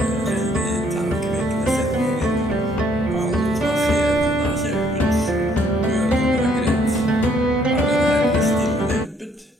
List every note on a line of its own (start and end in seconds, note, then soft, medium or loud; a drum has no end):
0.00 0.54 D2 medium
0.00 0.53 A2 medium
0.00 0.26 A3 medium
0.00 0.31 A3 medium
0.00 frame drum medium
0.27 0.56 G3 medium
0.27 0.58 G3 medium
0.27 frame drum medium
0.55 4.99 D2 medium
0.55 4.98 A2 medium
0.55 1.12 A3 medium
0.55 0.85 A3 medium
0.55 frame drum medium
0.83 1.13 F3 medium
0.83 frame drum soft
1.11 1.40 G3 medium
1.11 1.41 G3 medium
1.11 frame drum medium
1.39 1.66 A3 medium
1.39 frame drum medium
1.66 1.93 C4 medium
1.66 1.79 C4 medium
1.66 frame drum medium
1.94 2.23 B3 medium
1.94 2.21 B3 medium
1.94 frame drum soft
2.22 2.52 A3 medium
2.22 frame drum medium
2.50 2.80 G3 medium
2.50 2.79 G3 medium
2.50 frame drum medium
2.78 3.08 A3 medium
2.78 3.31 A3 medium
2.78 frame drum medium
3.05 3.34 F3 medium
3.05 frame drum soft
3.33 3.62 A3 medium
3.33 3.60 A3 medium
3.33 frame drum medium
3.61 4.68 D4 medium
3.61 4.69 D4 loud
3.61 frame drum medium
3.89 frame drum medium
4.45 frame drum medium
4.72 4.98 G3 medium
4.72 5.01 G3 medium
4.72 frame drum medium
5.00 9.06 D2 medium
5.00 9.06 A2 medium
5.00 5.26 A3 medium
5.00 5.27 A3 medium
5.00 riq medium
5.00 frame drum loud
5.28 5.56 F3 medium
5.28 5.50 F3 medium
5.48 5.58 A3 medium
5.56 5.85 G3 medium
5.56 5.87 G3 medium
5.56 riq medium
5.56 frame drum loud
5.83 6.11 A3 medium
5.83 6.13 A3 medium
5.83 riq soft
5.83 frame drum medium
6.11 6.37 C4 medium
6.11 6.40 C4 loud
6.11 riq medium
6.11 frame drum medium
6.38 6.66 B3 medium
6.38 6.66 B3 loud
6.38 frame drum soft
6.67 7.06 A3 medium
6.67 7.25 A3 loud
6.67 riq medium
6.67 frame drum loud
6.95 riq medium
6.95 frame drum medium
7.08 7.23 A3 medium
7.22 7.64 B3 medium
7.22 7.64 B3 loud
7.22 riq medium
7.22 frame drum medium
7.51 frame drum soft
7.65 7.78 C4 medium
7.65 7.78 C4 loud
7.78 8.21 D4 medium
7.78 8.25 D4 loud
7.78 riq medium
7.78 frame drum medium
8.07 riq soft
8.07 frame drum medium
8.20 8.34 B3 medium
8.20 8.36 B3 loud
8.34 8.89 A3 medium
8.34 8.74 A3 loud
8.34 riq medium
8.34 frame drum medium
8.63 frame drum soft
8.79 8.85 G3 medium
8.89 9.06 A3 medium
8.89 9.05 A3 medium
8.89 riq medium
8.89 frame drum medium